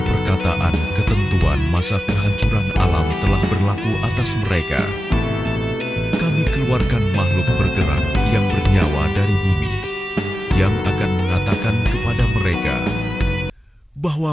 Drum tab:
HH |x-x-x-x-x-x-x-x-|x-x-x-x-x-x-xxx-|x-x-x-x---------|x-x-x-x-x-xxx-x-|
SD |----o-------o---|----o-------o---|----o---o-------|----o-------o---|
T1 |----------------|----------------|----------oo----|----------------|
T2 |----------------|----------------|------------o---|----------------|
FT |----------------|----------------|--------------oo|----------------|
BD |------o-o-----o-|o--o----------o-|------o-o-------|o--o----------o-|

HH |x-x-x-x-x-x-xxx-|
SD |----o-------o---|
T1 |----------------|
T2 |----------------|
FT |----------------|
BD |------o-o-----o-|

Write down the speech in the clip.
perkataan ketentuan masa kehancuran alam telah berlaku atas mereka, kami keluarkan makhluk bergerak yang bernyawa dari bumi, yang akan mengatakan kepada mereka bahwa